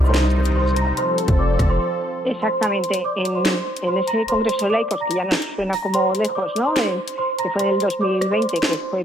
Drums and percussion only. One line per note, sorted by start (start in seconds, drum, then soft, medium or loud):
0.14 snare loud
0.14 clap medium
0.14 closed hi-hat medium
0.45 closed hi-hat medium
0.76 closed hi-hat medium
0.97 closed hi-hat medium
1.18 closed hi-hat medium
1.28 kick loud
1.28 closed hi-hat medium
1.59 kick medium
1.59 cross-stick loud
1.59 closed hi-hat medium
2.63 closed hi-hat medium
2.84 closed hi-hat medium
2.94 closed hi-hat medium
3.25 closed hi-hat medium
3.45 snare loud
3.45 clap medium
3.45 closed hi-hat medium
3.77 closed hi-hat medium
4.08 closed hi-hat medium
4.28 closed hi-hat medium
4.49 closed hi-hat medium
4.59 closed hi-hat medium
4.91 closed hi-hat medium
5.11 closed hi-hat medium
5.32 snare loud
5.32 clap loud
5.42 closed hi-hat medium
5.73 open hi-hat medium
5.94 closed hi-hat medium
6.15 closed hi-hat medium
6.25 closed hi-hat medium
6.56 closed hi-hat medium
6.76 snare loud
6.76 clap medium
6.76 closed hi-hat medium
7.08 closed hi-hat medium
7.39 closed hi-hat medium
7.59 closed hi-hat medium
7.80 closed hi-hat medium
7.90 closed hi-hat medium
8.21 cross-stick medium
8.21 closed hi-hat medium
8.42 closed hi-hat soft
8.49 closed hi-hat medium
8.56 closed hi-hat medium
8.63 snare loud
8.63 clap loud
8.73 closed hi-hat medium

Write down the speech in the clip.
forma este fin de semana. Exactamente. En, en ese Congreso de Laicos, que ya nos suena como lejos, ¿no? Que fue en el 2020, que fue